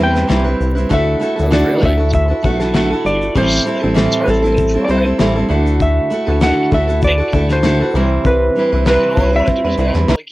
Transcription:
Already playing: steel-string acoustic guitar G3
0.00 analog synth bass E2, steel-string acoustic guitar C4 E4 B4, electric slide guitar G5
0.14 steel-string acoustic guitar G3 C4 E4 B4, snare, shaker
0.28 analog synth bass C2, steel-string acoustic guitar C3 E3 G3 C4 E4 B4, snare, shaker
0.45 steel-string acoustic guitar G3 C4 E4 B4
0.61 analog synth bass C2, shaker
0.75 steel-string acoustic guitar G3 C4 E4 B4, shaker
0.89 analog synth bass D2, steel-string acoustic guitar D3 A3 E4 F#4 A4, kick, shaker
0.94 electric slide guitar E5
1.20 steel-string acoustic guitar A3 E4 F#4 A4, shaker
1.36 analog synth bass D2, steel-string acoustic guitar E4 F#4 A4, shaker
1.50 steel-string acoustic guitar D3 A3 E4 F#4 A4, electric slide guitar D5, snare, shaker
1.80 analog synth bass D2, steel-string acoustic guitar A3 E4 F#4 A4, kick, shaker
1.85 electric slide guitar E5
1.97 steel-string acoustic guitar E4 F#4 A4
2.13 electric slide guitar E5, kick, shaker
2.28 steel-string acoustic guitar E4 F#4 A4
2.42 analog synth bass B1, steel-string acoustic guitar A3 E4 F#4 A4, kick, shaker
2.59 steel-string acoustic guitar E4 F#4 A4, snare, shaker
2.73 steel-string acoustic guitar D3 A3 E4 F#4 A4, snare, shaker
2.90 steel-string acoustic guitar E4 F#4 A4
3.05 analog synth bass G1, electric slide guitar D5, shaker
3.22 shaker
3.35 analog synth bass A1, steel-string acoustic guitar A2 E3 G3 C4 E4 A4, electric slide guitar C5, kick, shaker
3.65 steel-string acoustic guitar G3 C4 E4 A4, shaker
3.81 analog synth bass A1, steel-string acoustic guitar G3 C4 E4 A4
3.94 steel-string acoustic guitar A2 E3 G3 C4 E4 A4, snare, shaker
4.24 analog synth bass A1, steel-string acoustic guitar G3 C4 E4, electric slide guitar B4, shaker
4.29 steel-string acoustic guitar A4, electric slide guitar A4
4.42 steel-string acoustic guitar G3 C4 E4 A4, shaker
4.57 kick, shaker
4.74 steel-string acoustic guitar G3 C4 E4 A4
4.84 steel-string acoustic guitar G3, electric slide guitar D5
4.89 analog synth bass C2, steel-string acoustic guitar C4 E4 A4, electric slide guitar C5, shaker
5.04 steel-string acoustic guitar G3 C4 E4 A4
5.19 analog synth bass A1, steel-string acoustic guitar A2 E3 G3 C4 E4 A4, snare, shaker
5.36 steel-string acoustic guitar G3 C4 E4 A4
5.49 analog synth bass D2, steel-string acoustic guitar D3 A3 E4 F#4 A4, shaker
5.66 shaker
5.80 electric slide guitar E5, kick, shaker
6.10 steel-string acoustic guitar A3 E4 F#4 A4, shaker
6.27 analog synth bass D2, steel-string acoustic guitar E4 F#4 A4
6.41 steel-string acoustic guitar D3 A3 E4 F#4 A4, electric slide guitar F#5, snare, shaker
6.71 analog synth bass D2, steel-string acoustic guitar A3 E4 F#4 A4, electric slide guitar E5, kick, shaker
6.87 steel-string acoustic guitar E4 F#4 A4, shaker
7.02 electric slide guitar D5, kick, shaker
7.18 steel-string acoustic guitar E4 F#4 A4
7.32 analog synth bass D2, steel-string acoustic guitar A3 E4 F#4 A4, kick, shaker
7.49 steel-string acoustic guitar E4 F#4 A4, electric slide guitar C5, snare, shaker
7.63 steel-string acoustic guitar D3 A3 E4 F#4 A4, snare, shaker
7.80 steel-string acoustic guitar E4 F#4 A4
7.94 analog synth bass C2, steel-string acoustic guitar C3 E3 G3 C4 E4, shaker
8.25 analog synth bass C2, electric slide guitar B4, kick, shaker
8.55 steel-string acoustic guitar G3 C4 E4 B4, shaker
8.72 analog synth bass C2, steel-string acoustic guitar G3 C4 E4 B4
8.86 steel-string acoustic guitar C3 E3 G3 C4 E4 B4, electric slide guitar B4, snare, shaker
9.16 analog synth bass C2, steel-string acoustic guitar G3 C4 E4 B4, kick, shaker
9.33 steel-string acoustic guitar G3 C4 E4 B4, electric slide guitar E5
9.47 kick, shaker
9.64 analog synth bass E2, steel-string acoustic guitar G3 C4 E4 B4
9.78 analog synth bass C2, steel-string acoustic guitar G3 C4 E4 B4, shaker
9.94 analog synth bass E2, steel-string acoustic guitar G3 C4 E4 B4, snare, shaker
10.08 analog synth bass C2, steel-string acoustic guitar C3 E3 G3 C4 E4 B4, snare, shaker

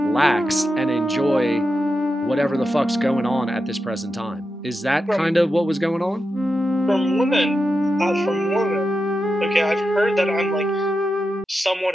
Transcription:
Already playing: ambient pad G3, duduk D4
0.22 duduk F4
0.46 duduk D#4
1.44 duduk D4
2.43 duduk A#3
2.48 duduk C4
2.55 duduk A#3
6.32 duduk C4
7.29 duduk D4
8.02 duduk F4
8.26 duduk G4
9.24 duduk G#4
10.23 duduk G4

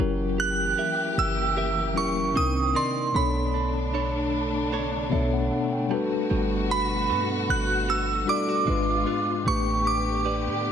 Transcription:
Already playing: tine electric piano F#3 C#4
0.00 808-style bass F#1, string section E3 A#3 G4, clean electric guitar F#3, tine electric piano E4 G4 A#4
0.38 clean electric guitar G4, synth bell F#6
0.78 clean electric guitar G4 A#4 E5
1.18 808-style bass F#1, synth bell E6
1.57 clean electric guitar G4 A#4 E5
1.94 808-style bass E1, tine electric piano F#3 C#4 E4 G4, clean electric guitar A#4, synth bell C#6
1.99 tine electric piano A#4
2.18 808-style bass F#1
2.33 808-style bass C2, tine electric piano C3 C4 D4 D#4, string section D#3 C4, clean electric guitar C4, synth bell D#6
2.38 tine electric piano A#4
2.75 clean electric guitar D#4 A#4 D5, synth bell C6
3.12 808-style bass B1, tine electric piano B2 B3 D4 A4, string section D3 A3 D4, clean electric guitar B3, synth bell B5
3.17 tine electric piano C#5
3.54 clean electric guitar D4
3.94 clean electric guitar D4 A4 C#5
4.72 clean electric guitar D4 A4 C#5
5.09 808-style bass B1, tine electric piano B2 B3 D4 A4 E5, clean electric guitar A4
5.14 tine electric piano C#5
5.33 tine electric piano F#5
5.51 tine electric piano F#5
5.73 tine electric piano G5
5.88 string section B2 F#4, tine electric piano G3 D4 F#4 A4 A5, clean electric guitar G3
5.93 tine electric piano B4
6.30 808-style bass G1, clean electric guitar G3
6.70 clean electric guitar B3, synth bell B5
7.09 808-style bass G2, clean electric guitar B3 F#4 A4
7.49 808-style bass G1, synth bell F#6
7.88 clean electric guitar B3 F#4 A4, synth bell E6
8.25 tine electric piano G3 D4 F#4 A4, clean electric guitar E4, synth bell D6
8.30 tine electric piano D5
8.49 clean electric guitar F#4
8.65 808-style bass G#1, tine electric piano G#2 G#3 D4 F4, string section B2 G#3 F4, clean electric guitar G#3
8.70 tine electric piano B4
9.06 clean electric guitar D4 F4 B4
9.44 808-style bass A1, tine electric piano A2 A3 D4 G4, string section D3 B3 G4, clean electric guitar A3
9.48 tine electric piano B4, synth bell C#6
9.85 clean electric guitar G4, synth bell D6
10.25 clean electric guitar G4 B4 D5
10.47 808-style bass A2

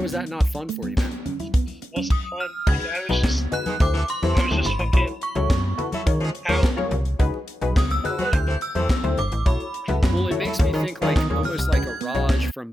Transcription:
0.12 clean electric guitar B3, closed hi-hat, low conga
0.26 closed hi-hat
0.41 kick, closed hi-hat
0.55 muted clean electric guitar stroke, closed hi-hat, muted conga
0.69 clean electric guitar A3, closed hi-hat
0.82 clean electric guitar B3, closed hi-hat, high conga
0.97 kick, snare, clap, muted conga
1.11 closed hi-hat, muted conga
1.26 clean electric guitar C#4, closed hi-hat, high conga, low conga
1.40 clean electric guitar E4, closed hi-hat, high conga
1.54 clean electric guitar B3, kick, closed hi-hat, muted conga
1.67 closed hi-hat, muted conga
1.82 muted clean electric guitar stroke, closed hi-hat
1.96 clean electric guitar C#4, closed hi-hat, high conga
2.10 synth bell D#6, kick, crash
2.40 synth bell F6
2.67 fm bass C#2, analog polysynth D#4 F#4 G#4 B4, synth bell G#6, kick, crash
2.81 closed hi-hat, muted conga
2.95 closed hi-hat
3.09 fm bass B1, analog polysynth D#4 F#4 G#4 B4, closed hi-hat, high conga
3.23 fm bass C#2, kick, snare, clap
3.38 closed hi-hat, muted conga
3.52 analog polysynth D#4 F#4 G#4 B4, synth bell F#6, closed hi-hat, low conga
3.66 horn section D#3 G#3 B3 G#4, closed hi-hat, high conga
3.80 fm bass D2, analog polysynth E4 G4 A4 C5, synth bell D6, kick, closed hi-hat, muted conga, low conga
3.94 horn section E3 A3 C4 A4, muted conga
4.08 synth bell C6, closed hi-hat
4.22 fm bass E2, horn section E3 A3 C4 A4, analog polysynth E4 G4 A4 C5, closed hi-hat, high conga
4.37 kick, snare, clap
4.51 fm bass D2, analog polysynth E4 G4 A4 C5, high conga
4.65 fm bass G1, synth bell B5, closed hi-hat, low conga
4.79 fm bass A1, closed hi-hat
4.93 fm bass B1, analog polysynth E4 F#4 A4 C#5, kick, closed hi-hat, muted conga
5.07 closed hi-hat, muted conga
5.21 synth bell C#6, closed hi-hat
5.35 fm bass C#2, analog polysynth E4 F#4 A4 C#5, closed hi-hat, high conga
5.50 fm bass F#2, kick, snare, clap, muted conga
5.78 analog polysynth E4 F#4 A4 B4, closed hi-hat, low conga
5.92 horn section F#3 A3 E4 A4, closed hi-hat, high conga
6.06 fm bass D#3, analog polysynth F4 G#4 A#4 C#5, kick, closed hi-hat, muted conga, low conga
6.20 horn section F3 G#3 C#4 G#4, closed hi-hat, muted conga
6.35 closed hi-hat
6.49 fm bass D#2, horn section F3 A#3 C#4 A#4, analog polysynth F4 G#4 A#4 C#5, closed hi-hat, high conga
6.63 kick, snare, clap, muted conga
6.77 analog polysynth F4 G#4 A#4 C#5, muted conga, high conga
6.91 fm bass C2, closed hi-hat, low conga
7.05 closed hi-hat
7.19 fm bass C#2, analog polysynth D#4 F#4 G#4 B4, kick, closed hi-hat, muted conga
7.34 muted conga
7.48 closed hi-hat
7.61 fm bass B1, analog polysynth D#4 F#4 G#4 B4, closed hi-hat, high conga
7.76 fm bass C#2, synth bell D#6, kick, snare, clap
7.90 synth bell E6, closed hi-hat, muted conga
8.04 analog polysynth D#4 F#4 G#4 B4, synth bell F#6, closed hi-hat, low conga
8.19 horn section G#3 B3 F#4 B4, closed hi-hat, high conga
8.33 fm bass D2, analog polysynth E4 G4 A4 C5, synth bell G6, kick, closed hi-hat, muted conga, low conga
8.47 horn section E3 A3 C4 A4, muted conga
8.61 synth bell E6, closed hi-hat
8.75 fm bass E2, horn section E3 A3 C4 A4, analog polysynth E4 G4 A4 C5, closed hi-hat, high conga
8.89 kick, snare, clap, muted conga
9.03 fm bass D2, analog polysynth E4 G4 A4 C5, closed hi-hat, high conga
9.17 fm bass G1, synth bell D6, closed hi-hat, low conga
9.32 fm bass A1, closed hi-hat
9.46 fm bass B1, analog polysynth E4 F#4 A4 C#5, synth bell B5, kick, closed hi-hat, muted conga
9.60 closed hi-hat
9.74 closed hi-hat
9.88 fm bass C#2, analog polysynth E4 F#4 A4 B4, closed hi-hat, high conga
10.03 fm bass F#2, kick, snare, clap
10.17 closed hi-hat, muted conga
10.31 analog polysynth E4 F#4 A4 C#5, closed hi-hat, low conga
10.45 horn section F#3 A3 E4 A4, closed hi-hat, high conga
10.59 fm bass D#2, analog polysynth F4 G#4 A#4 C#5, kick, closed hi-hat, muted conga, low conga
10.73 fm bass D#3, horn section F3 G#3 C#4 G#4, closed hi-hat, muted conga
10.88 closed hi-hat
11.01 fm bass D#3, horn section F3 G#3 C#4 G#4, analog polysynth F4 G#4 A#4 C#5, closed hi-hat, high conga
11.16 fm bass D#3, synth bell D#6, kick, snare, clap
11.30 fm bass D#2, analog polysynth F4 G#4 A#4 C#5, high conga
11.43 synth bell F6, open hi-hat, low conga
11.58 fm bass C2, closed hi-hat
11.72 fm bass C#2, clean electric guitar C#4, analog polysynth D#4 F#4 G#4 B4, synth bell G#6, kick, closed hi-hat, muted conga
11.87 closed hi-hat, muted conga
12.01 clean electric guitar B3, closed hi-hat
12.14 fm bass B1, analog polysynth D#4 F#4 G#4 C#5, muted clean electric guitar stroke, closed hi-hat, high conga
12.29 fm bass C#2, muted clean electric guitar stroke, kick, snare, clap
12.43 clean electric guitar B3, muted conga

